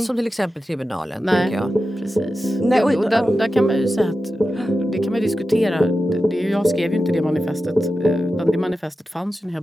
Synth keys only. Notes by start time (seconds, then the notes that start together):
1.32 G3 C4 E4 B4
2.16 G3 C4 E4 B4
2.44 G3 C4 E4 B4
2.87 G3 C4 E4 B4
3.28 G3 C4 E4 B4
3.56 G3 C4 E4 B4
4.40 G3 C4 E4 B4
4.68 G3 C4 E4 B4
5.11 G3 C4 E4 B4
5.52 F3 C4 D4 A4
5.80 F3 C4 D4 A4
6.64 F3 C4 D4 A4
6.92 F3 C4 D4 A4
7.36 F3 C4 D4 A4
7.76 F3 C4 D4 A4
8.04 F3 C4 D4 A4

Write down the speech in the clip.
Som till exempel Tribunalen. Nej. Jag. Precis. Nej, oj, och där, där kan man ju säga att det kan man diskutera. Det, jag skrev ju inte det manifestet eh, utan det manifestet fanns ju när jag